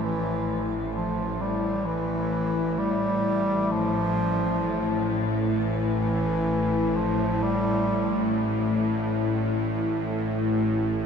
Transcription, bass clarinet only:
0.03 0.64 E3 medium
0.94 1.43 F3 medium
1.41 1.87 G3 medium
1.86 2.80 E3 medium
2.79 3.73 G3 medium
3.72 5.30 F3 loud
5.56 6.98 E3 medium
6.97 7.44 F3 medium
7.43 8.34 G3 medium

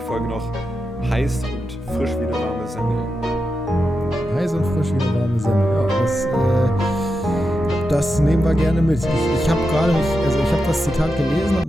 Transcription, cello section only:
0.08 0.46 A#2 medium
0.98 1.36 B2 medium
1.88 2.26 D#2 medium
2.79 3.15 A#2 medium
3.68 4.04 F2 medium
4.56 4.93 F#2 medium
5.45 5.82 G2 medium
6.34 6.72 G2 medium
7.24 7.61 F2 medium
8.14 8.51 C2 medium
9.03 9.90 D#2 medium
9.94 10.86 C#2 medium
10.88 11.31 C2 medium
11.36 11.63 E2 medium

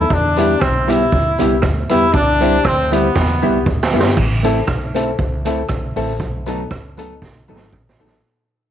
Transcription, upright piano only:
0.37 0.53 B3 medium
0.37 0.53 E4 medium
0.37 0.53 G4 loud
0.88 1.03 B3 medium
0.88 1.04 E4 medium
0.88 1.04 G4 loud
1.39 1.54 B3 medium
1.39 1.55 E4 medium
1.39 1.55 G4 loud
1.90 2.05 B3 medium
1.90 2.06 E4 medium
1.90 2.06 G4 loud
2.41 2.56 C4 loud
2.41 2.56 E4 medium
2.41 2.57 G4 loud
2.91 3.07 C4 medium
2.91 3.07 E4 medium
2.91 3.07 G4 medium
3.42 3.58 B3 medium
3.42 3.58 E4 medium
3.42 3.58 G4 loud
3.94 4.09 B3 medium
3.94 4.09 E4 medium
3.94 4.09 G4 medium
4.44 4.59 C4 loud
4.44 4.60 E4 medium
4.44 4.60 A4 loud
4.94 5.10 C4 medium
4.94 5.10 E4 medium
4.94 5.11 A4 loud
5.45 5.61 C4 medium
5.45 5.61 E4 medium
5.45 5.62 A4 loud
5.96 6.12 C4 loud
5.96 6.12 E4 medium
5.96 6.12 A4 loud
6.46 6.62 B3 loud
6.46 6.63 D#4 medium
6.46 6.63 A4 loud
6.98 7.13 B3 medium
6.98 7.14 D#4 medium
6.98 7.14 A4 loud
7.48 7.64 B3 medium
7.48 7.64 D#4 medium
7.48 7.65 A4 medium
8.00 8.15 B3 loud
8.00 8.15 D#4 medium
8.00 8.16 A4 loud

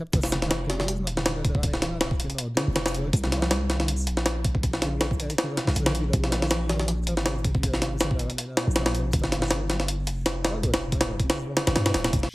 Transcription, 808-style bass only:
0.13 1.08 F1 medium
1.07 2.28 D#1 medium
2.68 3.12 F1 medium
3.13 4.09 C2 medium
4.07 5.28 A#1 medium
5.67 5.75 C2 medium
5.76 6.12 A#1 medium
6.13 7.09 A#1 medium
7.07 8.28 G#1 medium
8.67 9.12 A#1 medium
9.13 10.09 G1 medium
10.07 11.28 F1 medium
11.67 11.76 G1 medium
11.76 11.93 G2 medium
11.95 12.12 D1 loud
12.13 12.29 F1 medium

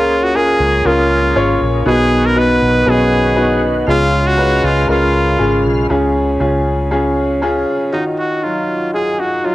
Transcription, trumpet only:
0.00 0.25 F4 loud
0.23 0.37 F#4 medium
0.36 0.88 G#4 loud
0.86 1.61 F4 medium
1.87 2.27 G#4 loud
2.26 2.40 A#4 medium
2.38 2.91 B4 loud
2.89 3.64 G#4 medium
3.90 4.28 F4 loud
4.27 4.66 F#4 loud
4.65 4.89 F4 loud
4.90 5.61 F4 medium
7.93 8.04 D#4 medium
8.18 8.45 F#4 medium
8.43 8.93 F4 medium
8.94 9.21 G#4 medium
9.19 9.46 F#4 medium
9.45 9.55 F4 medium

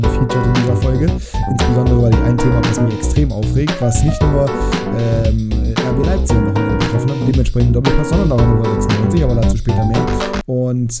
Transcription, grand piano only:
0.03 0.21 G3 medium
0.03 0.21 B3 medium
0.03 0.21 F#4 medium
0.03 0.21 A4 medium
0.29 0.99 G3 medium
0.29 0.99 B3 medium
0.29 0.99 F#4 medium
0.29 0.99 B4 medium
1.34 1.42 A5 medium
1.43 1.59 G5 medium
1.60 1.95 G3 medium
1.60 1.95 B3 medium
1.60 1.95 F#4 medium
1.60 1.95 A4 medium
1.60 2.09 F#5 medium
2.12 2.29 D#3 medium
2.12 2.30 B3 medium
2.12 2.30 C#4 medium
2.12 2.30 A#4 medium
2.38 3.08 D#3 medium
2.38 3.08 B3 medium
2.38 3.08 C#4 medium
2.38 3.08 A#4 medium
3.69 3.81 C#5 medium
3.82 4.07 F#5 medium
4.08 4.33 D#5 medium
4.21 4.38 G3 medium
4.21 4.38 B3 medium
4.21 4.39 F#4 medium
4.21 4.39 A4 medium
4.47 5.16 G3 medium
4.47 4.53 A#3 medium
4.47 5.17 F#4 medium
4.47 5.17 A4 medium
4.53 5.20 B3 medium
5.77 6.12 G3 medium
5.77 6.12 B3 medium
5.77 6.12 F#4 medium
5.77 6.12 A4 medium
6.29 6.47 D#3 medium
6.29 6.47 B3 medium
6.29 6.47 C#4 medium
6.29 6.47 A#4 medium
6.55 7.25 D#3 medium
6.55 7.25 B3 medium
6.55 7.25 C#4 medium
6.55 7.25 A#4 loud
7.86 8.21 D#3 medium
7.86 8.21 B3 medium
7.86 8.21 C#4 medium
7.86 8.21 A#4 medium
8.38 8.56 G3 medium
8.38 8.56 B3 medium
8.38 8.56 F#4 medium
8.38 8.56 A4 medium
8.64 9.34 G3 medium
8.64 9.34 B3 medium
8.64 9.34 F#4 medium
8.64 9.34 A4 medium
9.69 9.77 A5 medium
9.78 9.94 G5 medium
9.95 10.30 G3 medium
9.95 10.30 B3 medium
9.95 10.30 F#4 medium
9.95 10.30 A4 medium
9.95 10.19 F#5 medium
10.21 10.41 D5 medium

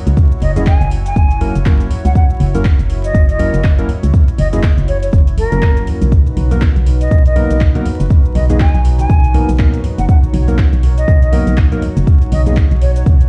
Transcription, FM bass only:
0.07 0.15 C#2 loud
0.42 0.77 F#1 loud
0.81 1.13 F#1 medium
1.16 1.51 F#1 loud
1.55 1.88 F#1 medium
2.05 2.14 C#2 loud
2.40 2.75 F#1 loud
2.79 3.12 F#1 medium
3.15 3.50 F#1 medium
3.54 3.86 F#1 medium
4.03 4.12 C#2 loud
4.38 4.74 F#1 loud
4.78 5.10 F#1 medium
5.13 5.48 F#1 medium
5.52 5.84 F#1 medium
6.02 6.34 B1 loud
6.37 6.72 B1 loud
6.76 7.08 B1 medium
7.11 7.46 B1 medium
7.50 7.83 B1 medium
8.00 8.09 F#1 loud
8.35 8.70 B1 loud
8.74 9.07 B1 medium
9.10 9.45 B1 loud
9.49 9.81 B1 medium
9.98 10.07 F#1 loud
10.34 10.69 B1 loud
10.73 11.05 B1 medium
11.08 11.43 B1 medium
11.47 11.79 B1 medium
11.97 12.05 F#1 loud
12.32 12.67 B1 loud
12.71 13.03 B1 medium
13.06 13.28 B1 medium

